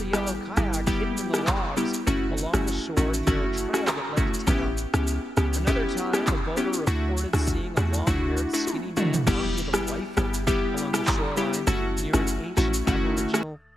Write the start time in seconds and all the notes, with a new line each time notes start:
Already playing: E1
0.13 G1 G3 B3 E4 G4, cross-stick, shaker
0.27 shaker
0.57 G1 G3 B3 E4 G4, cross-stick, shaker
0.73 shaker
0.87 G3 B3 E4 G4, kick, shaker
1.17 shaker
1.33 G3 B3 E4 G4, cross-stick, shaker
1.47 kick, clap, shaker
1.77 G3 B3 E4 G4, shaker
1.94 shaker
2.07 F#1 A3 C#4 E4 F#4, shaker
2.38 shaker
2.53 F#1 A3 C#4 E4 F#4, cross-stick, shaker
2.67 shaker
2.97 A1 A3 C#4 E4 F#4, shaker
3.14 shaker
3.27 F#1 A3 C#4 E4 F#4, kick, shaker
3.57 shaker
3.73 A3 C#4 E4 F#4, cross-stick, shaker
3.87 cross-stick, clap, shaker
4.17 A3 C#4 E4 F#4, kick, shaker
4.34 shaker
4.47 A1 B3 C#4 E4 G4, kick, shaker
4.78 shaker
4.93 C#2 B3 C#4 E4 G4, cross-stick, shaker
5.07 shaker
5.37 C#2 B3 C#4 E4 G4, cross-stick, shaker
5.54 shaker
5.67 B3 C#4 E4 G4, kick, shaker
5.97 shaker
6.13 B3 C#4 E4 G4, cross-stick, shaker
6.27 kick, clap, shaker
6.57 B3 C#4 E4 G4, shaker
6.73 shaker
6.87 D2 A3 D4 E4 F#4, shaker
7.17 shaker
7.33 D2 A3 D4 E4 F#4, cross-stick, shaker
7.47 kick, shaker
7.77 E2 A3 D4 E4 F#4, cross-stick, shaker
7.94 shaker
8.07 D2 A3 D4 E4 F#4, kick, shaker
8.37 shaker
8.53 A3 D4 E4 F#4, shaker
8.67 high tom, shaker
8.97 A3 D4 E4 F#4, mid tom, shaker
9.14 floor tom, shaker
9.27 E1 G3 B3 E4 G4, kick, crash, shaker
9.58 shaker
9.73 G1 G3 B3 E4 G4, cross-stick, shaker
9.87 shaker
10.17 G1 G3 B3 E4 G4, cross-stick, shaker
10.34 shaker
10.47 G3 B3 E4 G4, kick, shaker
10.77 shaker
10.93 G3 B3 E4 G4, cross-stick, shaker
11.07 kick, clap, shaker
11.37 G3 B3 E4 G4, shaker
11.54 shaker
11.67 F#1 A3 C#4 E4 F#4, shaker
11.98 shaker
12.13 F#1 A3 C#4 E4 F#4, cross-stick, shaker
12.27 shaker
12.57 A1 A3 C#4 E4 F#4, shaker
12.74 shaker
12.87 F#1 A3 C#4 E4 F#4, kick, shaker
13.17 shaker
13.33 A3 C#4 E4 F#4, cross-stick, shaker